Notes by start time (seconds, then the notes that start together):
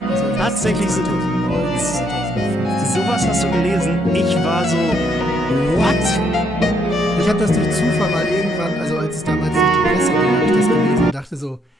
Already playing: B1 F#3 G#3 B3 D#4 D#5
0.08 C#5
0.36 D#5
0.62 A#1 F#3 D#4 A#4 D#5
1.49 A#1 F3 D4 F4 B4 D5
1.65 D5
1.79 D#5
1.94 F5
2.08 F#5
2.23 F5
2.35 G#2 F#3 G#3 C4 F#4 C5 D#5
2.66 G#5
2.95 F#5
3.21 C#2 F3 G#3 C#4 F4 C#5 F5
3.52 A#4
3.80 B4
4.05 F#2 E3 F#3 A#3 E4 A#4 C#5
4.36 F#5
4.64 E5
4.90 B1 D#3 F#3 B3 D#4 B4 D#5
5.21 A#4
5.49 B4
5.75 C2 F3 A3 F4 A4 D#5
6.05 G5
6.34 F5
6.60 A#1 F3 G#3 F4 A#4 D#5
6.91 D5
7.19 D5
7.48 D#2 D#3 F#3 D#4 A#4 D#5
8.38 F#3
8.68 A#3
8.98 G#3
9.26 D#2 D#4 F#4 A#4
9.55 F#3 D#4 F#4 A#4
9.84 F#3 D#4 F4 A#4
9.99 C#4
10.12 F#3 D#4 A#4
10.28 B3
10.41 F#3 G#3 D#4 A#4
10.69 F#3 A#3 D#4 A#4
10.97 A#1 D4 F4 A#4